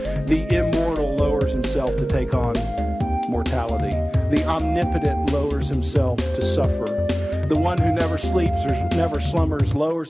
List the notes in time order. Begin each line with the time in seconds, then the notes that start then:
Already playing: G#3 C4 D#4 G#4
0.05 G1 D#5, closed hi-hat
0.16 mid tom
0.28 G#1 D#5, closed hi-hat
0.50 A#1, kick, closed hi-hat, mid tom
0.73 G#1, snare, closed hi-hat
0.96 G1 D5, closed hi-hat
1.18 G#1 G#3 C4 D#4 G#4 C5, kick, closed hi-hat
1.41 kick, closed hi-hat, cowbell
1.53 G#1
1.64 G#1, snare, closed hi-hat
1.87 G1 A#4, closed hi-hat, cowbell
1.98 mid tom
2.09 G#1, kick, closed hi-hat
2.32 A#1, kick, closed hi-hat, mid tom
2.44 mid tom
2.55 G#1 F5, snare, closed hi-hat
2.78 D2 G#3 C4 D#4 G#4, closed hi-hat, cowbell
3.00 D#2 A#3 C4 D#4 G4 G5, kick, closed hi-hat
3.23 closed hi-hat
3.35 D#2
3.46 D#2, snare, closed hi-hat
3.69 D2 F5, closed hi-hat
3.80 mid tom
3.91 D#2 D#5, closed hi-hat
4.14 F2 D#5, kick, closed hi-hat, mid tom
4.37 D#2 D#5, snare, closed hi-hat
4.59 D2 F5, closed hi-hat
4.82 D#2 A#3 C4 D#4 G4 G5, kick, closed hi-hat
5.05 kick, closed hi-hat
5.16 D#2
5.28 D#2, snare, closed hi-hat
5.50 D2, closed hi-hat
5.61 mid tom
5.73 D#2, closed hi-hat
5.95 F2, kick, closed hi-hat, mid tom
6.18 D#2 C5, snare, closed hi-hat
6.41 F2 G#3 C4 F4 G4, closed hi-hat
6.64 D5, kick, closed hi-hat
6.87 closed hi-hat
6.98 F2
7.09 F2, snare, closed hi-hat
7.32 F2 D#5, closed hi-hat
7.43 mid tom
7.55 F2 F5, closed hi-hat
7.77 G2, kick, closed hi-hat, mid tom
8.00 F2 D#5, snare, closed hi-hat
8.23 D#2 G#3 C4 F4 G4 F5, closed hi-hat
8.46 F2, kick, closed hi-hat
8.68 kick, closed hi-hat, cowbell
8.80 F2
8.91 F2, snare, closed hi-hat
9.14 D#2, closed hi-hat, cowbell
9.25 mid tom
9.37 F2, kick, closed hi-hat
9.59 G2, kick, closed hi-hat, mid tom
9.71 mid tom